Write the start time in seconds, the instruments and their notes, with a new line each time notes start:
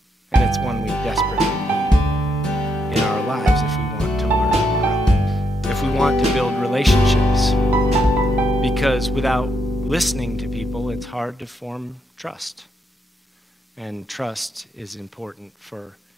0.34 upright bass G1, steel-string acoustic guitar G2, upright piano G5, kick, closed hi-hat
0.87 steel-string acoustic guitar D3 G3 B3 G4, closed hi-hat
1.18 upright piano B5
1.38 steel-string acoustic guitar D3 G3 B3 G4, upright piano A5, snare, closed hi-hat
1.69 upright piano G5
1.92 upright bass D2, steel-string acoustic guitar D3, kick, closed hi-hat
2.44 steel-string acoustic guitar D3 G3 B3 G4, closed hi-hat
2.96 steel-string acoustic guitar D3 G3 B3 G4, snare, closed hi-hat
3.46 upright bass D2, steel-string acoustic guitar D3, upright piano F#5, kick, closed hi-hat
4.00 upright bass B1, steel-string acoustic guitar D3 A3 D4 F#4, closed hi-hat
4.31 upright piano A5
4.51 upright bass A1, steel-string acoustic guitar D3 A3 D4 F#4, upright piano A5, snare, closed hi-hat
4.75 upright piano A5
4.83 upright piano G5
5.07 upright bass G1, steel-string acoustic guitar G2, kick, closed hi-hat
5.64 steel-string acoustic guitar D3 G3 B3 G4, closed hi-hat
6.00 steel-string acoustic guitar B3 G4
6.23 steel-string acoustic guitar D3 G3 B3 G4, snare, closed hi-hat
6.86 upright bass G1, steel-string acoustic guitar G2 B2 D3 G3 B3 G4, kick, crash
7.73 upright piano B5
7.91 upright piano A5, snare
8.04 kick
8.17 upright piano B5
8.38 upright piano G5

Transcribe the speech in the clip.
and it's one we desperately need in our lives if we want to learn and grow, if we want to build relationships. Because without listening to people, it's hard to form trust. And trust is important for